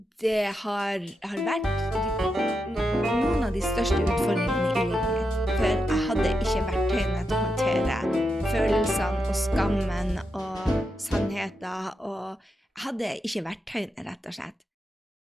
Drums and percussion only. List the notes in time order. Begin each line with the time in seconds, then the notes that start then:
0.51 closed hi-hat
0.79 closed hi-hat
1.07 closed hi-hat
1.37 closed hi-hat
1.63 kick, open hi-hat
1.92 closed hi-hat
2.08 open hi-hat
2.21 kick, open hi-hat
2.48 closed hi-hat
2.76 kick, open hi-hat
3.05 closed hi-hat
3.21 open hi-hat
3.33 kick, open hi-hat
3.62 closed hi-hat
3.90 kick, open hi-hat
4.07 kick, ride
4.47 kick, open hi-hat
4.74 closed hi-hat
5.03 kick, open hi-hat
5.31 closed hi-hat
5.47 open hi-hat
5.59 kick, open hi-hat
5.88 closed hi-hat
6.16 kick, open hi-hat
6.44 closed hi-hat
6.60 open hi-hat
6.72 kick, open hi-hat
7.00 closed hi-hat
7.17 open hi-hat
7.28 kick, open hi-hat
7.57 closed hi-hat
7.72 open hi-hat
7.85 kick, open hi-hat
8.13 closed hi-hat
8.29 open hi-hat
8.40 kick, open hi-hat
8.68 closed hi-hat
8.84 snare, ride
9.24 closed hi-hat
9.52 kick, open hi-hat
9.80 closed hi-hat
9.97 open hi-hat
10.09 kick, open hi-hat
10.37 snare
10.54 snare
10.66 kick, snare
11.11 kick, snare, crash